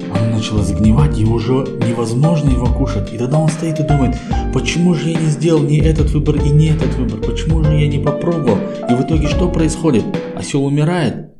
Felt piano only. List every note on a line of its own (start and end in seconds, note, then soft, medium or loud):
0.00 0.15 C5 medium
0.15 1.00 D5 medium
0.98 1.84 A#4 loud
1.81 1.91 C5 medium
2.24 3.36 D5 medium
3.34 3.91 D#5 medium
3.90 4.28 F5 loud
4.33 5.94 G5 loud
6.39 7.25 A4 loud
7.22 7.61 A#4 medium
7.65 7.74 C5 loud
8.07 8.80 D5 loud
8.83 8.88 E5 medium
8.89 9.23 F5 medium
9.25 9.30 D5 medium
9.31 10.17 C#5 loud
10.14 10.51 B4 medium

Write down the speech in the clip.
Оно начало загнивать, и уже невозможно его кушать. И тогда он стоит и думает, почему же я не сделал ни этот выбор и не этот выбор? Почему же я не попробовал? И в итоге что происходит? Осел умирает.